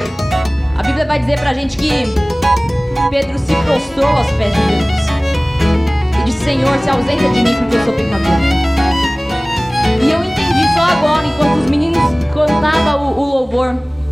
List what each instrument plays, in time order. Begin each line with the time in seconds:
0.04 upright bass C#2, steel-string acoustic guitar C#5
0.19 steel-string acoustic guitar D#5
0.31 upright bass F#1, mandolin A3 F#4 C#5 F#5, steel-string acoustic guitar E5
0.45 steel-string acoustic guitar A5
0.58 upright bass G#1
0.83 upright bass A1, mandolin A3 F#4 C#5 F#5
1.10 upright bass B1
1.36 mandolin B3 F#4 D#5 A5
1.63 upright bass F#1
1.79 steel-string acoustic guitar C#5
1.89 mandolin B3 F#4 D#5 A5, steel-string acoustic guitar B4
2.04 steel-string acoustic guitar A4
2.16 upright bass E2, steel-string acoustic guitar G#4
2.30 steel-string acoustic guitar B4
2.42 mandolin B3 E4 B4 G#5, steel-string acoustic guitar C#5
2.56 steel-string acoustic guitar A#4
2.68 upright bass B1, steel-string acoustic guitar B4
2.95 mandolin B3 E4 B4 G#5
3.22 steel-string acoustic guitar E2, upright bass E2
3.48 upright bass D#2, steel-string acoustic guitar E3 G#3 B3 E4, mandolin B3 E4 B4 G#5, fiddle C#5
3.63 fiddle A#4
3.75 upright bass C#2, steel-string acoustic guitar F#2, fiddle B4
3.89 fiddle E4
4.01 upright bass B1, steel-string acoustic guitar G#2, mandolin B3 E4 B4 G#5, fiddle G#4
4.16 fiddle B4
4.27 upright bass A1, steel-string acoustic guitar A2, fiddle C#5
4.42 fiddle E5
4.53 steel-string acoustic guitar E3 A3 C#4 E4, mandolin A3 E4 C#5 A5, fiddle G#5
4.68 fiddle F#5
4.80 upright bass E1, steel-string acoustic guitar G#2, fiddle E5
4.89 fiddle F#5
4.98 fiddle E5
5.07 steel-string acoustic guitar F#2, mandolin A3 E4 C#5 A5, fiddle D#5
5.21 fiddle C#5
5.33 upright bass E1, steel-string acoustic guitar E2, fiddle B4
5.59 steel-string acoustic guitar E3 G#3 B3 E4, mandolin B3 E4 B4 G#5
5.74 steel-string acoustic guitar B3 E4, fiddle A4
5.87 upright bass B1, steel-string acoustic guitar G#2, fiddle G#4
6.01 fiddle F#4
6.12 steel-string acoustic guitar A2, mandolin B3 E4 B4 G#5, fiddle E4
6.27 fiddle D#4
6.39 upright bass B1, steel-string acoustic guitar B2, fiddle D#4
6.54 fiddle E4
6.65 steel-string acoustic guitar F#3 B3 D#4 F#4, mandolin B3 F#4 D#5 B5, fiddle F#4
6.80 steel-string acoustic guitar D#4 F#4, fiddle G4
6.92 upright bass A1, steel-string acoustic guitar F#2, fiddle F#4
7.06 fiddle B4
7.18 upright bass B1, steel-string acoustic guitar F#3 B3 D#4 F#4, mandolin B3 F#4 D#5 B5, fiddle D#5
7.32 fiddle F#5
7.45 upright bass C#2, steel-string acoustic guitar C#3, fiddle E5
7.71 steel-string acoustic guitar E3 G#3 C#4 E4, mandolin C#4 G#4 E5 G#5, fiddle D#5
7.86 steel-string acoustic guitar C#4 E4, fiddle C5
7.98 upright bass D#2, steel-string acoustic guitar G#2, fiddle C#5
8.12 fiddle D#5
8.24 upright bass E2, steel-string acoustic guitar E3 G#3 C#4 E4, mandolin C#4 G#4 E5 G#5, fiddle E5
8.39 steel-string acoustic guitar C#4 E4, fiddle F5
8.50 upright bass F#2, steel-string acoustic guitar F#2, fiddle F#5
8.64 fiddle E5
8.77 steel-string acoustic guitar F#3 A#3 C#4 F#4, mandolin A#3 F#4 C#5 F#5, fiddle G#5
8.91 steel-string acoustic guitar C#4 F#4, fiddle B5
9.03 upright bass C#2, steel-string acoustic guitar G#2, fiddle A#5
9.18 fiddle C#5
9.29 steel-string acoustic guitar A#2, mandolin A#3 F#4 C#5 F#5, fiddle F#5
9.45 fiddle A#5
9.56 upright bass B1, steel-string acoustic guitar B2, fiddle A5
9.71 fiddle G#5
9.83 steel-string acoustic guitar D#3 A3 B3 F#4, mandolin B3 F#4 D#5 A5, fiddle F#5
9.99 fiddle E5
10.10 upright bass F#1, steel-string acoustic guitar G#2, fiddle D#5
10.25 fiddle F#5
10.36 steel-string acoustic guitar F#2, mandolin B3 F#4 D#5 A5, fiddle A5
10.50 fiddle G5
10.62 upright bass E2, steel-string acoustic guitar E2, fiddle G#5
10.77 fiddle E5
10.88 steel-string acoustic guitar E3 G#3 B3 E4, mandolin B3 E4 B4 G#5, fiddle C#5
11.02 steel-string acoustic guitar B3 E4, fiddle D#5
11.15 upright bass B1, steel-string acoustic guitar B2, fiddle E5
11.40 steel-string acoustic guitar E3 G#3 B3 E4, mandolin B3 E4 B4 G#5
11.67 steel-string acoustic guitar E2, upright bass E2
11.93 steel-string acoustic guitar E3 G#3 B3 E4, mandolin B3 E4 B4 G#5
12.08 steel-string acoustic guitar B3 E4
12.21 upright bass B1, steel-string acoustic guitar B2
12.47 steel-string acoustic guitar E3 G#3 B3 E4, mandolin B3 E4 B4 G#5
12.61 steel-string acoustic guitar B3 E4
12.73 steel-string acoustic guitar E2 B2 E3 G#3 B3 E4, upright bass E2, mandolin B3 E4 B4 G#5, fiddle E5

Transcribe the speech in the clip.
a Bíblia vai dizer pra gente que Pedro se prostrou aos pés de Jesus e disse: Senhor, se ausenta de mim porque eu sou pecador. E eu entendi só agora, enquanto os meninos cantavam o, o louvor,